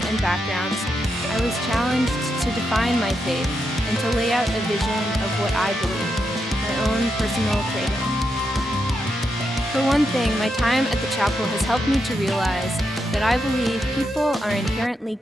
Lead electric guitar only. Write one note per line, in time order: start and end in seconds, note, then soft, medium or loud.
1.25 1.58 E5 medium
1.56 1.73 D5 medium
1.73 1.91 C5 medium
1.89 2.07 A#4 medium
2.08 2.43 C5 medium
2.40 2.57 F5 loud
2.59 3.06 F5 medium
3.96 4.31 C5 medium
4.31 4.65 E5 loud
4.65 4.81 G5 medium
4.81 4.98 A5 loud
4.99 5.33 E5 loud
5.34 5.49 F5 medium
5.49 5.66 E5 medium
5.66 5.83 D5 loud
5.83 6.34 C5 medium
6.70 7.04 C5 medium
7.01 7.36 E5 medium
7.35 7.51 G5 medium
7.51 7.69 A5 loud
7.68 7.87 E5 medium
7.85 8.03 G5 loud
8.01 9.00 C6 loud
9.41 9.75 F5 loud
9.75 9.92 E5 loud
9.92 10.26 D5 loud
10.28 10.44 D5 medium
10.44 11.57 C5 medium
12.33 12.48 A5 medium
12.49 12.81 E5 medium
12.81 13.16 D5 medium
13.15 13.30 C5 medium
13.31 14.29 C5 medium
14.66 14.82 A4 medium
14.83 14.88 C5 medium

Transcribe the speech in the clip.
and backgrounds, I was challenged to define my faith and to lay out a vision of what I believe, my own personal credo. For one thing, my time at the chapel has helped me to realize that I believe people are inherently